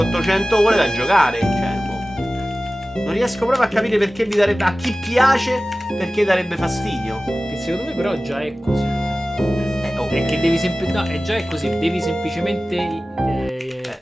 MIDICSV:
0, 0, Header, 1, 3, 480
1, 0, Start_track
1, 0, Key_signature, -4, "minor"
1, 0, Tempo, 711744
1, 952, Tempo, 761421
1, 1430, Time_signature, 3, 2, 24, 8
1, 2392, Tempo, 739827
1, 3352, Tempo, 696056
1, 5272, Tempo, 715137
1, 6712, Tempo, 767263
1, 8831, End_track
2, 0, Start_track
2, 0, Title_t, "Violin"
2, 0, Program_c, 0, 40
2, 0, Note_on_c, 0, 80, 79
2, 951, Note_on_c, 0, 79, 56
2, 961, Note_off_c, 0, 80, 0
2, 1428, Note_on_c, 0, 77, 55
2, 1438, Note_off_c, 0, 79, 0
2, 1921, Note_on_c, 0, 76, 41
2, 1931, Note_off_c, 0, 77, 0
2, 2395, Note_off_c, 0, 76, 0
2, 3118, Note_on_c, 0, 80, 53
2, 3358, Note_on_c, 0, 82, 55
2, 3369, Note_off_c, 0, 80, 0
2, 3845, Note_on_c, 0, 80, 60
2, 3855, Note_off_c, 0, 82, 0
2, 4316, Note_off_c, 0, 80, 0
2, 4320, Note_on_c, 0, 79, 52
2, 4801, Note_on_c, 0, 76, 57
2, 4811, Note_off_c, 0, 79, 0
2, 5511, Note_off_c, 0, 76, 0
2, 5743, Note_on_c, 0, 77, 60
2, 6223, Note_on_c, 0, 75, 67
2, 6233, Note_off_c, 0, 77, 0
2, 6706, Note_on_c, 0, 76, 70
2, 6716, Note_off_c, 0, 75, 0
2, 7172, Note_off_c, 0, 76, 0
2, 7175, Note_on_c, 0, 76, 54
2, 7674, Note_on_c, 0, 77, 49
2, 7683, Note_off_c, 0, 76, 0
2, 8401, Note_off_c, 0, 77, 0
2, 8831, End_track
3, 0, Start_track
3, 0, Title_t, "Grand piano"
3, 0, Program_c, 1, 0
3, 0, Control_c, 1, 64, 127
3, 0, Note_on_c, 1, 34, 54
3, 5, Control_c, 1, 64, 0
3, 95, Control_c, 1, 64, 127
3, 452, Note_off_c, 1, 34, 0
3, 472, Note_on_c, 1, 58, 35
3, 476, Note_on_c, 1, 65, 38
3, 479, Note_on_c, 1, 73, 40
3, 928, Note_off_c, 1, 58, 0
3, 930, Note_off_c, 1, 65, 0
3, 931, Note_off_c, 1, 73, 0
3, 954, Note_on_c, 1, 55, 31
3, 956, Note_on_c, 1, 35, 43
3, 957, Note_on_c, 1, 65, 29
3, 961, Note_on_c, 1, 74, 31
3, 966, Control_c, 1, 64, 0
3, 1068, Control_c, 1, 64, 127
3, 1406, Note_off_c, 1, 55, 0
3, 1407, Note_off_c, 1, 65, 0
3, 1409, Note_off_c, 1, 74, 0
3, 1418, Note_off_c, 1, 35, 0
3, 1435, Note_on_c, 1, 36, 38
3, 1442, Control_c, 1, 64, 0
3, 1542, Control_c, 1, 64, 127
3, 1902, Note_off_c, 1, 36, 0
3, 1924, Note_on_c, 1, 55, 28
3, 1925, Note_on_c, 1, 67, 31
3, 1926, Note_on_c, 1, 72, 31
3, 2371, Note_off_c, 1, 55, 0
3, 2371, Note_off_c, 1, 67, 0
3, 2372, Note_off_c, 1, 72, 0
3, 2407, Note_on_c, 1, 55, 25
3, 2409, Note_on_c, 1, 67, 26
3, 2413, Note_on_c, 1, 72, 29
3, 2856, Note_off_c, 1, 55, 0
3, 2857, Note_off_c, 1, 67, 0
3, 2860, Note_off_c, 1, 72, 0
3, 2886, Note_on_c, 1, 41, 38
3, 2888, Control_c, 1, 64, 0
3, 3004, Control_c, 1, 64, 127
3, 3343, Note_off_c, 1, 41, 0
3, 3361, Note_on_c, 1, 56, 32
3, 3362, Note_on_c, 1, 65, 30
3, 3366, Note_on_c, 1, 72, 33
3, 3820, Note_off_c, 1, 56, 0
3, 3821, Note_off_c, 1, 65, 0
3, 3823, Note_off_c, 1, 72, 0
3, 3851, Note_on_c, 1, 56, 29
3, 3851, Note_on_c, 1, 65, 30
3, 3856, Note_on_c, 1, 72, 34
3, 4293, Note_off_c, 1, 56, 0
3, 4293, Note_off_c, 1, 65, 0
3, 4296, Note_off_c, 1, 72, 0
3, 4322, Note_on_c, 1, 36, 41
3, 4330, Control_c, 1, 64, 0
3, 4423, Control_c, 1, 64, 127
3, 4780, Note_off_c, 1, 36, 0
3, 4794, Note_on_c, 1, 58, 35
3, 4797, Note_on_c, 1, 67, 33
3, 4799, Note_on_c, 1, 72, 35
3, 5245, Note_off_c, 1, 58, 0
3, 5246, Note_off_c, 1, 67, 0
3, 5247, Note_off_c, 1, 72, 0
3, 5276, Note_on_c, 1, 58, 33
3, 5279, Note_on_c, 1, 72, 36
3, 5280, Note_on_c, 1, 67, 36
3, 5720, Note_off_c, 1, 58, 0
3, 5722, Note_off_c, 1, 67, 0
3, 5722, Note_off_c, 1, 72, 0
3, 5747, Note_on_c, 1, 37, 49
3, 5748, Note_on_c, 1, 56, 38
3, 5751, Note_on_c, 1, 65, 35
3, 5757, Control_c, 1, 64, 0
3, 5758, Note_on_c, 1, 72, 36
3, 5848, Control_c, 1, 64, 127
3, 6197, Note_off_c, 1, 56, 0
3, 6198, Note_off_c, 1, 65, 0
3, 6202, Note_off_c, 1, 72, 0
3, 6209, Note_off_c, 1, 37, 0
3, 6227, Note_on_c, 1, 56, 37
3, 6228, Note_on_c, 1, 36, 53
3, 6233, Note_on_c, 1, 65, 38
3, 6234, Control_c, 1, 64, 0
3, 6236, Note_on_c, 1, 72, 39
3, 6339, Control_c, 1, 64, 127
3, 6687, Note_off_c, 1, 56, 0
3, 6689, Note_off_c, 1, 65, 0
3, 6691, Note_off_c, 1, 72, 0
3, 6699, Note_off_c, 1, 36, 0
3, 6714, Note_on_c, 1, 36, 46
3, 6714, Note_on_c, 1, 58, 40
3, 6720, Note_on_c, 1, 67, 35
3, 6722, Note_on_c, 1, 72, 40
3, 6723, Control_c, 1, 64, 0
3, 6833, Control_c, 1, 64, 127
3, 7160, Note_off_c, 1, 58, 0
3, 7163, Note_off_c, 1, 67, 0
3, 7164, Note_off_c, 1, 72, 0
3, 7171, Note_off_c, 1, 36, 0
3, 7182, Note_on_c, 1, 41, 44
3, 7194, Control_c, 1, 64, 0
3, 7321, Control_c, 1, 64, 127
3, 7658, Note_off_c, 1, 41, 0
3, 7667, Note_on_c, 1, 56, 35
3, 7671, Note_on_c, 1, 68, 33
3, 7675, Note_on_c, 1, 72, 36
3, 7911, Note_on_c, 1, 70, 53
3, 8128, Note_off_c, 1, 56, 0
3, 8130, Note_off_c, 1, 68, 0
3, 8132, Note_off_c, 1, 72, 0
3, 8154, Note_off_c, 1, 70, 0
3, 8154, Note_on_c, 1, 72, 49
3, 8157, Note_on_c, 1, 56, 30
3, 8165, Note_on_c, 1, 68, 29
3, 8388, Note_on_c, 1, 80, 57
3, 8616, Note_off_c, 1, 56, 0
3, 8621, Note_off_c, 1, 68, 0
3, 8621, Note_off_c, 1, 72, 0
3, 8634, Note_on_c, 1, 79, 78
3, 8635, Note_off_c, 1, 80, 0
3, 8641, Note_on_c, 1, 36, 44
3, 8652, Control_c, 1, 64, 0
3, 8749, Control_c, 1, 64, 127
3, 8831, Note_off_c, 1, 36, 0
3, 8831, Note_off_c, 1, 79, 0
3, 8831, End_track
0, 0, End_of_file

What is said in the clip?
800 ore da giocare. Cioè, boh. Non riesco proprio a capire perché vi darebbe. A chi piace, perché darebbe fastidio. Che secondo me però già è così, eh. Eh, oh, È te- che devi sempli- no, è già è così, devi semplicemente eh,